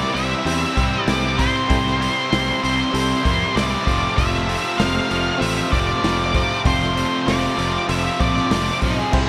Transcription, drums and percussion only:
0.17 open hi-hat medium
0.47 open hi-hat medium
0.77 kick medium
0.77 open hi-hat medium
1.08 snare loud
1.08 open hi-hat medium
1.39 kick medium
1.39 open hi-hat medium
1.70 kick loud
1.70 open hi-hat medium
1.87 snare soft
2.02 open hi-hat medium
2.33 snare loud
2.33 open hi-hat medium
2.64 open hi-hat medium
2.95 open hi-hat medium
3.25 kick medium
3.25 open hi-hat medium
3.57 snare loud
3.57 open hi-hat medium
3.87 kick medium
3.87 open hi-hat medium
4.18 kick loud
4.18 open hi-hat medium
4.35 snare soft
4.49 open hi-hat medium
4.80 snare loud
4.80 open hi-hat medium
5.11 open hi-hat medium
5.42 open hi-hat medium
5.73 kick medium
5.73 open hi-hat medium
6.04 snare loud
6.04 open hi-hat medium
6.34 kick loud
6.34 open hi-hat medium
6.51 snare soft
6.65 kick loud
6.65 open hi-hat medium
6.82 snare soft
6.97 open hi-hat medium
7.28 snare loud
7.28 open hi-hat medium
7.59 open hi-hat medium
7.89 open hi-hat medium
8.20 kick medium
8.20 open hi-hat medium
8.36 snare soft
8.51 snare loud
8.51 open hi-hat medium
8.82 kick medium
8.82 open hi-hat medium
9.13 kick loud
9.13 crash loud

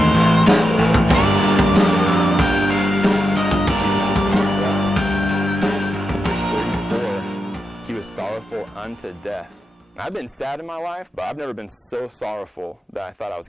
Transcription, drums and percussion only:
0.14 crash medium
0.46 snare loud
0.46 crash medium
0.78 crash medium
0.94 kick medium
1.10 kick loud
1.10 crash medium
1.43 crash medium
1.59 kick medium
1.75 snare loud
1.75 crash medium
2.08 crash medium
2.39 kick loud
2.39 crash medium
2.71 crash medium
3.03 snare loud
3.03 crash medium
3.35 crash medium
3.51 kick medium
3.67 kick medium
3.67 crash medium
4.00 crash medium
4.16 kick medium
4.33 snare loud
4.33 crash medium
4.65 crash medium
4.96 kick loud
4.96 crash medium
5.29 crash medium
5.61 snare loud
5.61 crash medium
5.93 crash medium
6.09 kick medium
6.26 kick loud
6.26 crash medium
6.58 crash medium
6.74 kick medium
6.74 snare soft
6.90 snare loud
6.90 crash medium
7.22 crash medium
7.54 kick loud
7.54 crash medium
7.87 crash medium
8.19 snare loud
8.19 crash medium
8.52 crash medium
8.67 kick medium
8.83 kick loud
8.83 crash medium
9.16 crash medium
9.32 kick loud
9.49 snare loud
9.49 crash medium
9.80 kick medium
9.80 crash medium
10.12 kick loud
10.12 crash medium
10.45 crash medium
10.76 snare loud
10.76 crash medium
11.09 crash medium
11.24 kick medium

